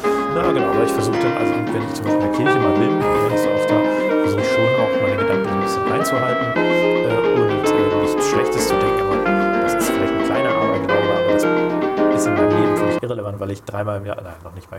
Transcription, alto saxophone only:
X:1
M:4/4
L:1/16
Q:1/4=111
K:Fm
V:1 name="Alto saxophone"
A4 G4 F4 z4 | z2 G4 A2 c6 B2 | c6 B2 G4 =e4 | c4 B2 A G =A4 _A2 =A2 |
G4 F4 =E4 d4 | c4 B2 z G3 F A3 c2 |]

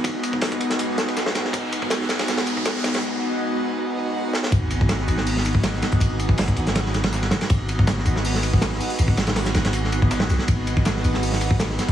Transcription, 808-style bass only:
X:1
M:4/4
L:1/8
Q:1/4=161
K:G#m
V:1 name="808-style bass" clef=bass
z8 | z8 | z8 | G,,,3 G,,,4 z |
G,,,3 G,,,4 z | G,,,3 G,,,4 z | G,,,3 G,,,4 B,,, | G,,,3 G,,,4 z |]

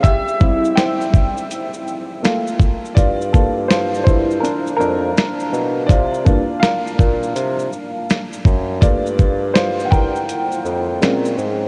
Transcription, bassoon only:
X:1
M:4/4
L:1/16
Q:"Swing 16ths" 1/4=82
K:Gdor
V:1 name="Bassoon" clef=bass
z16 | G,,6 G,,2 z2 F,,2 z2 =B,,2 | C,2 G,, z3 B,,2 C,2 z4 ^F,,2 | G,,6 G,,2 z2 F,,2 B,,2 _A,,2 |]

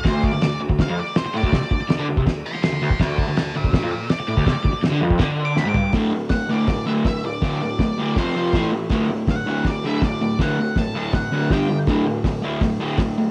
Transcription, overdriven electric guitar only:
X:1
M:4/4
L:1/16
Q:1/4=162
K:Dmix
V:1 name="Overdriven electric guitar" clef=bass
D,,3 D,, D,,2 D,, D,, D,, =F,, z4 A,, D,, | C, z D,, z D,, D, D,, C, D,,2 z2 D,, D,, D,, z | D,,3 D,, D,,2 D,, D,, D,, =F,, z4 A,, D,, | C, z D,, z D,, D, =F,,2 D,4 D,, ^G,, =G,,2 |
[D,,A,,D,]2 [D,,A,,]2 [D,,A,,]2 [D,,A,,D,]2 [D,,A,,]2 [D,,A,,D,]2 [D,,A,,]2 [D,,A,,]2 | [D,,A,,D,]2 [D,,A,,]2 [D,,A,,]2 [D,,A,,D,]2 [=F,,C,=F,]2 [F,,C,F,]2 [A,,E,A,]2 [A,,E,]2 | [D,,A,,D,]2 [D,,A,,]2 [D,,A,,]2 [D,,A,,D,]2 [D,,A,,]2 [D,,A,,D,]2 [D,,A,,]2 [D,,A,,]2 | [D,,A,,D,]2 [D,,A,,]2 [D,,A,,]2 [D,,A,,D,]2 [D,,A,,]2 [D,,A,,D,]2 [G,,D,G,]2 [G,,D,]2 |
[D,,A,,D,]2 [D,,A,,]2 [D,,A,,]2 [D,,A,,D,]2 [D,,A,,]2 [D,,A,,D,]2 [D,,A,,]2 [D,,A,,]2 |]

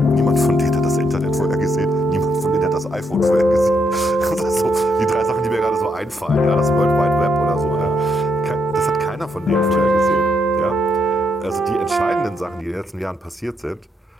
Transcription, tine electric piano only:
X:1
M:4/4
L:1/8
Q:"Swing 16ths" 1/4=76
K:Dm
V:1 name="Tine electric piano"
[D,A,CFGe]8 | [G,FAc]8 | [D,A,FGce]8 | [G,FAc]8 |]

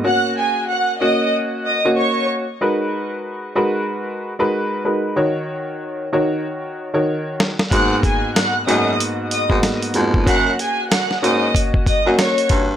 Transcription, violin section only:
X:1
M:4/4
L:1/16
Q:"Swing 16ths" 1/4=94
K:G#m
V:1 name="Violin section"
[ff']2 [Gg]2 [ff']2 [dd']2 z2 [dd'] z [cc']2 z2 | z16 | z16 | [ff']2 [Gg]2 [ff']2 [dd']2 z2 [dd'] z4 z |
[ff']2 [Gg]2 [ff']2 [dd']2 z2 [dd'] z [cc']2 z2 |]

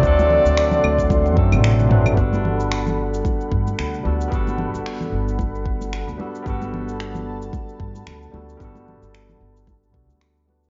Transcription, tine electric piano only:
X:1
M:4/4
L:1/8
Q:"Swing 16ths" 1/4=112
K:G
V:1 name="Tine electric piano"
[F,A,CDA]4- [F,A,CDA] [F,A,CDA]2 [F,A,CDB] | [G,B,DFA]6- [G,B,DFA] [G,B,DFA] | [G,B,DFA]6- [G,B,DFA] [G,B,DFA] | [G,B,DFA]6- [G,B,DFA] [G,B,DFA] |
[G,B,DFA]4- [G,B,DFA] [G,B,DFA]2 [G,B,DFB] |]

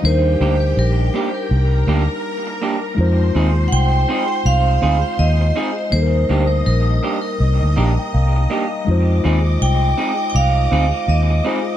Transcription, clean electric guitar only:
X:1
M:4/4
L:1/8
Q:"Swing 16ths" 1/4=82
K:Eb
V:1 name="Clean electric guitar"
z [B,DG] z [B,DG] z [B,DG] z [B,DG] | z [CEA] z [CEA] z [CEA] z [CEA] | z [B,DG] z [B,DG] z [B,DG] z [B,DG] | z [CEA] z [CEA] z [CEA] z [CEA] |]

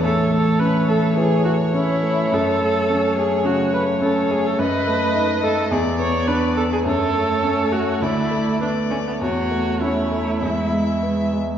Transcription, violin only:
X:1
M:4/4
L:1/8
Q:1/4=104
K:Alyd
V:1 name="Violin"
c8- | [K:F#m] c8 | ^d4 =d4 | c4 d2 d2 |
c2 c2 e3 z |]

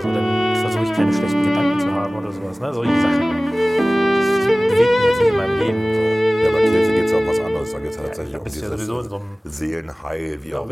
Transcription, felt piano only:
X:1
M:3/4
L:1/8
Q:1/4=64
K:Amix
V:1 name="Felt piano"
A,,2 [F,A,D]4 | E,,2 [G,B,E]4 | A,,2 [A,CE]4 |]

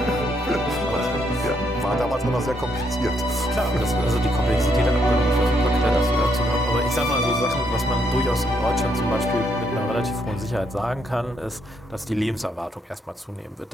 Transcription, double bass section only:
X:1
M:4/4
L:1/16
Q:1/4=96
K:Glyd
V:1 name="Double bass section" clef=bass
B,,, z3 B,,, z B,,, z B,,, z B,,, z B,,, z B,,, z | B,,,16- | B,,,16 | B,,,16 |
z16 |]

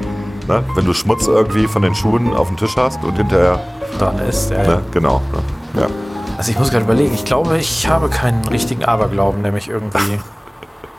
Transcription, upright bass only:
X:1
M:3/4
L:1/8
Q:"Swing" 1/4=154
K:Fm
V:1 name="Upright bass" clef=bass
A,,,2 C,,2 E,,2 | B,,2 A,,2 (3G,, F,, D,, | F,,2 E,,2 C,,2 | B,,, z G,,,2 A,,,2 |
B,,,2 D,,2 E,,2 | F,,2 A,,2 G,,2 | F,,2 B,,,2 C,,2 | D,,2 B,,,2 _C,,2 |]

